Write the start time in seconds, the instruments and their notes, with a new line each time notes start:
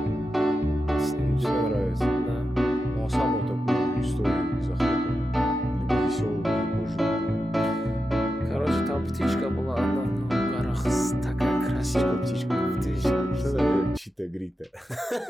0.06 picked electric bass A1
0.34 upright piano A3 D4 F#4
0.62 picked electric bass D2
0.88 upright piano A3 D4 F#4
1.19 picked electric bass C2
1.45 upright piano A3 D4 A4
1.74 picked electric bass B1
2.00 upright piano B3 D4 F#4
2.28 picked electric bass B1
2.56 upright piano B3 D4 F#4
2.85 picked electric bass B1
3.13 upright piano B3 D4 A4
3.41 picked electric bass B2
3.68 upright piano B3 D4 F#4
3.96 picked electric bass B1
4.24 upright piano B3 D4 E4
4.52 picked electric bass B1
4.80 upright piano B3 D4 E4
5.09 picked electric bass B1
5.34 upright piano B3 D4 A4
5.63 picked electric bass B1
5.89 upright piano B3 D4 F#4
6.18 picked electric bass A1
6.45 upright piano A3 C#4 E4
6.73 picked electric bass A1
6.99 upright piano A3 C#4 E4
7.28 picked electric bass A1
7.54 upright piano A3 C#4 E4
7.85 picked electric bass B1
8.11 upright piano A3 C#4 E4
8.41 picked electric bass E1
8.66 upright piano G3 B3 E4
8.94 picked electric bass E1
9.21 upright piano G3 B3 E4
9.50 picked electric bass E1
9.76 upright piano G3 B3 D4
10.05 picked electric bass A#1
10.30 upright piano G3 B3 E4
10.59 picked electric bass B1
10.85 upright piano F#3 B3 D4
11.12 picked electric bass B1
11.40 upright piano F#3 B3 D4
11.68 picked electric bass B1
11.95 upright piano F#3 B3 C#4
12.22 picked electric bass B2
12.50 upright piano F#3 B3 E4
12.77 picked electric bass B1
13.04 upright piano F#3 B3 C#4
13.31 picked electric bass B1
13.58 upright piano F#3 B3 D4
13.86 picked electric bass B1